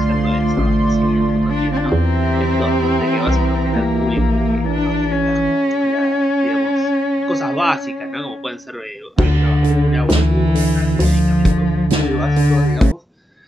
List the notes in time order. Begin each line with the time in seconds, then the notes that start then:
Already playing: C2 D3 A3 F4 D5 C6
0.14 D3
0.57 A1 A3
1.02 D3
1.49 D4
1.73 C4
1.77 D4
1.86 C4
1.92 E2 E3 G4 E5 A#5
2.37 E3
2.83 E3
3.27 C2 E3
3.72 E3 A#3
4.17 A#1
4.64 E3 D4
5.10 C#4
9.18 D2 D3, kick, crash
9.63 D3, hi-hat pedal, open hi-hat
10.09 D2 D3 E3, snare, hi-hat pedal, open hi-hat
10.55 D3, hi-hat pedal, open hi-hat
10.99 D2 D3 F3, hi-hat pedal, open hi-hat
11.44 D3, kick, hi-hat pedal, open hi-hat
11.90 D3, snare, hi-hat pedal, open hi-hat
12.36 D3, hi-hat pedal, open hi-hat
12.81 A1 C#3 A3, kick, hi-hat pedal, open hi-hat